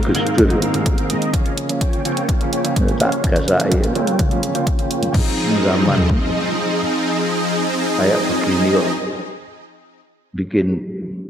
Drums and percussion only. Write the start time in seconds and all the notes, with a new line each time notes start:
0.03 closed hi-hat
0.15 closed hi-hat
0.27 closed hi-hat
0.38 kick, closed hi-hat
0.50 closed hi-hat
0.62 closed hi-hat
0.74 closed hi-hat
0.86 kick, closed hi-hat
0.98 closed hi-hat
1.10 closed hi-hat
1.22 closed hi-hat
1.33 kick, closed hi-hat
1.46 closed hi-hat
1.57 closed hi-hat
1.69 closed hi-hat
1.81 kick, closed hi-hat
1.93 closed hi-hat
2.05 closed hi-hat
2.17 closed hi-hat
2.29 kick, closed hi-hat
2.41 closed hi-hat
2.53 closed hi-hat
2.65 closed hi-hat
2.76 kick, closed hi-hat
2.88 closed hi-hat
3.00 closed hi-hat
3.12 closed hi-hat
3.24 kick, closed hi-hat
3.36 closed hi-hat
3.48 closed hi-hat
3.60 closed hi-hat
3.72 kick, closed hi-hat
3.84 closed hi-hat
3.95 closed hi-hat
4.07 closed hi-hat
4.19 kick, closed hi-hat
4.31 closed hi-hat
4.43 closed hi-hat
4.55 closed hi-hat
4.67 kick, closed hi-hat
4.79 closed hi-hat
4.91 closed hi-hat
5.03 closed hi-hat
5.14 kick, crash
5.86 mid tom
5.98 floor tom
6.10 kick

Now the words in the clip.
Gustur. Tak gasai zaman kayak begini kok bikin